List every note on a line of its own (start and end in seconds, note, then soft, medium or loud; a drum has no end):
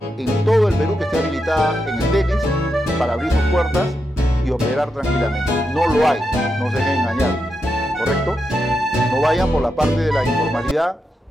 0.00 0.25 A2 medium
0.26 0.68 G#2 medium
0.26 0.38 C#3 medium
0.26 0.39 E3 medium
0.26 0.39 G#3 medium
0.26 0.39 A3 medium
0.26 0.39 C#4 medium
0.26 0.39 E4 medium
0.26 0.39 G#4 medium
0.26 0.39 A4 medium
0.69 1.12 F#2 medium
0.69 0.92 C#3 medium
0.69 0.92 E3 medium
0.69 0.92 G#3 medium
0.69 0.93 A3 medium
0.69 0.93 C#4 medium
0.69 0.92 E4 medium
0.69 0.93 G#4 medium
0.69 0.92 A4 medium
0.99 1.13 D5 medium
1.12 1.55 E2 medium
1.12 1.25 C#3 medium
1.12 1.25 E3 medium
1.12 1.26 G#3 medium
1.12 1.25 A3 medium
1.12 1.26 C#4 medium
1.12 1.26 E4 medium
1.12 1.26 G#4 medium
1.12 1.26 A4 medium
1.12 1.41 E5 medium
1.42 1.57 G#5 medium
1.56 1.99 A1 medium
1.56 1.78 E3 medium
1.56 1.79 G3 medium
1.56 1.79 C#4 medium
1.56 1.79 E4 medium
1.56 1.79 A4 medium
1.56 1.84 G5 medium
1.86 2.00 F#5 medium
1.99 2.42 B1 medium
1.99 2.12 E3 medium
1.99 2.12 G3 medium
1.99 2.12 C#4 medium
1.99 2.12 E4 medium
1.99 2.12 A4 loud
1.99 2.29 E5 medium
2.30 2.44 D5 medium
2.43 2.85 C#2 medium
2.43 2.65 E3 medium
2.43 2.65 G3 medium
2.43 2.65 C#4 medium
2.43 2.66 E4 medium
2.43 2.65 A4 medium
2.43 2.72 C#5 medium
2.72 2.87 D5 medium
2.86 3.28 E2 medium
2.86 2.98 E3 medium
2.86 2.98 G3 medium
2.86 2.98 C#4 medium
2.86 2.98 E4 loud
2.86 2.99 A4 medium
2.86 3.15 E5 medium
3.18 3.31 F5 medium
3.30 3.72 D2 medium
3.30 3.52 D3 medium
3.30 3.52 F#3 medium
3.30 3.52 A3 medium
3.30 3.52 C#4 medium
3.30 3.52 F#4 medium
3.30 3.52 A4 medium
3.30 3.72 F#5 medium
3.73 4.15 C#2 medium
3.73 3.85 D3 medium
3.73 3.85 F#3 loud
3.73 3.85 A3 medium
3.73 3.86 C#4 medium
3.73 3.85 F#4 medium
3.73 3.86 A4 medium
4.16 4.58 B1 medium
4.16 4.39 D3 medium
4.16 4.39 F#3 medium
4.16 4.39 A3 medium
4.16 4.39 C#4 medium
4.16 4.39 F#4 medium
4.16 4.39 A4 medium
4.59 5.02 A1 medium
4.59 4.72 D3 medium
4.59 4.72 F#3 medium
4.59 4.72 A3 medium
4.59 4.72 C#4 medium
4.59 4.72 F#4 medium
4.59 4.72 A4 medium
5.03 5.45 C#2 medium
5.03 5.25 C#3 medium
5.03 5.26 G#3 medium
5.03 5.26 B3 medium
5.03 5.26 F4 medium
5.03 5.26 G#4 medium
5.03 5.31 F5 medium
5.32 5.46 F#5 medium
5.46 5.88 F2 medium
5.46 5.58 C#3 medium
5.46 5.58 G#3 medium
5.46 5.59 B3 medium
5.46 5.59 F4 medium
5.46 5.59 G#4 loud
5.46 5.75 G#5 medium
5.75 5.90 A5 loud
5.89 6.31 A2 medium
5.89 6.12 C#3 medium
5.89 6.12 G#3 medium
5.89 6.12 B3 medium
5.89 6.13 F4 medium
5.89 6.13 G#4 medium
5.89 6.18 G#5 medium
6.20 6.34 A5 medium
6.32 6.74 G#2 medium
6.32 6.44 C#3 medium
6.32 6.45 G#3 medium
6.32 6.45 B3 medium
6.32 6.45 F4 medium
6.32 6.45 G#4 medium
6.36 6.62 G5 medium
6.64 6.78 G#5 medium
6.75 7.18 F#2 medium
6.75 6.98 C#3 medium
6.75 6.98 E3 medium
6.75 6.98 F#3 medium
6.75 6.98 A3 medium
6.75 6.98 C#4 medium
6.75 6.98 E4 medium
6.75 6.98 F#4 medium
6.75 6.98 A4 medium
6.75 7.05 A5 loud
7.06 7.20 C#5 medium
7.19 7.61 E2 medium
7.19 7.31 C#3 medium
7.19 7.31 E3 medium
7.19 7.31 F#3 medium
7.19 7.31 A3 medium
7.19 7.31 C#4 loud
7.19 7.32 E4 medium
7.19 7.31 F#4 medium
7.19 7.32 A4 medium
7.19 7.48 E5 medium
7.50 7.64 G#5 medium
7.62 7.89 D2 medium
7.62 7.85 C#3 medium
7.62 7.85 E3 medium
7.62 7.85 F#3 medium
7.62 7.85 A3 medium
7.62 7.85 C#4 medium
7.62 7.85 E4 medium
7.62 7.85 F#4 medium
7.62 7.85 A4 medium
7.66 7.92 A5 loud
7.91 8.08 F#5 medium
7.91 muted upright bass stroke soft
8.05 8.48 C#2 medium
8.05 8.18 C#3 medium
8.05 8.18 E3 medium
8.05 8.18 F#3 medium
8.05 8.18 A3 medium
8.05 8.18 C#4 medium
8.05 8.18 E4 medium
8.05 8.18 F#4 medium
8.05 8.18 A4 medium
8.05 8.35 E5 medium
8.37 8.51 G#5 medium
8.50 8.76 B1 medium
8.50 8.72 B2 medium
8.50 8.72 F#3 medium
8.50 8.72 A3 medium
8.50 8.73 D4 medium
8.50 8.73 F#4 medium
8.50 8.72 B4 medium
8.50 9.34 A5 loud
8.77 muted upright bass stroke soft
8.93 9.35 A1 medium
8.93 9.05 B2 medium
8.93 9.05 F#3 medium
8.93 9.06 A3 medium
8.93 9.05 D4 medium
8.93 9.06 F#4 medium
8.93 9.05 B4 medium
9.37 9.63 E1 medium
9.37 9.60 E3 medium
9.37 9.60 B3 medium
9.37 9.60 D4 medium
9.37 9.60 G#4 medium
9.37 9.59 B4 medium
9.65 muted upright bass stroke soft
9.81 10.23 G#1 medium
9.81 9.93 E3 medium
9.81 9.93 B3 medium
9.81 9.93 D4 medium
9.81 9.93 G#4 medium
9.81 9.92 B4 medium
10.10 10.24 B5 loud
10.24 10.66 A1 medium
10.24 10.46 C#3 medium
10.24 10.46 E3 medium
10.24 10.46 G#3 medium
10.24 10.47 A3 medium
10.24 10.47 C#4 medium
10.24 10.46 E4 medium
10.24 10.46 G#4 medium
10.24 10.47 A4 medium
10.24 10.52 A5 medium
10.54 10.68 C#5 medium
10.67 10.71 B1 medium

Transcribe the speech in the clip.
en todo el Perú que esté habilitada en el tenis para abrir sus puertas y operar tranquilamente. No lo hay, no se dejen engañar, ¿correcto? No vayan por la parte de la informalidad